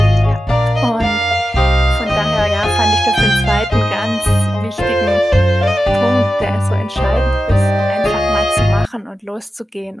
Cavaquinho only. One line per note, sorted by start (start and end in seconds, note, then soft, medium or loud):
0.00 0.23 F4 medium
0.00 0.23 G#4 medium
0.00 0.23 C#5 medium
0.00 0.22 F5 medium
0.23 0.49 G#4 soft
0.23 0.49 C#5 soft
0.23 0.48 F5 soft
0.49 1.01 D4 medium
0.49 1.01 A#4 medium
0.49 1.01 D5 medium
0.49 1.02 F5 medium
1.02 1.30 D4 soft
1.02 1.30 A#4 medium
1.02 1.30 D5 medium
1.02 1.29 F5 medium
1.31 1.56 A#4 soft
1.31 1.56 D5 soft
1.31 1.56 F5 soft
1.56 2.07 D#4 medium
1.56 2.08 G4 medium
1.56 2.09 C5 medium
1.56 2.09 D#5 medium
2.09 2.37 D#4 soft
2.09 2.38 G4 medium
2.09 2.37 C5 soft
2.09 2.36 D#5 medium
2.38 2.64 G4 soft
2.38 2.63 C5 soft
2.38 2.64 D#5 soft
2.64 3.16 F4 medium
2.64 3.17 G#4 medium
2.64 3.18 C5 medium
2.64 3.18 F5 medium
3.18 3.46 F4 medium
3.18 3.46 G#4 soft
3.18 3.46 C5 medium
3.18 3.45 F5 medium
3.46 3.71 G#4 soft
3.46 3.71 C5 soft
3.46 3.72 F5 soft
3.71 4.23 D#4 medium
3.71 4.25 G#4 medium
3.71 4.25 C5 medium
3.71 4.25 D#5 medium
4.24 4.53 D#4 medium
4.24 4.54 G#4 medium
4.24 4.53 C5 medium
4.24 4.52 D#5 medium
4.54 4.78 G#4 soft
4.54 4.77 C5 soft
4.54 4.79 D#5 soft
4.78 5.30 F4 medium
4.78 5.31 A4 medium
4.78 5.31 C5 medium
4.78 5.32 F5 medium
5.32 5.60 F4 medium
5.32 5.60 A4 medium
5.32 5.61 C5 medium
5.32 5.60 F5 medium
5.61 5.86 A4 soft
5.61 5.86 C5 soft
5.61 5.86 F5 soft
5.86 6.40 D4 medium
5.86 6.40 G4 medium
5.86 6.41 B4 medium
5.86 6.41 D5 medium
6.41 6.70 D4 soft
6.41 6.70 G4 soft
6.41 6.69 B4 medium
6.41 6.68 D5 soft
6.70 6.95 G4 soft
6.70 6.96 B4 soft
6.70 6.95 D5 soft
6.96 7.48 D#4 medium
6.96 7.49 G4 medium
6.96 7.49 C5 medium
6.96 7.50 D#5 medium
7.49 7.78 D#4 medium
7.49 7.78 G4 soft
7.49 7.78 C5 medium
7.49 7.77 D#5 medium
7.78 8.04 G4 soft
7.78 8.04 C5 soft
7.78 8.04 D#5 soft
8.05 8.55 F4 medium
8.05 8.56 G#4 medium
8.05 8.57 C#5 medium
8.05 8.57 F5 medium
8.57 8.84 F4 medium
8.57 8.85 G#4 medium
8.57 8.84 C#5 medium
8.57 8.83 F5 medium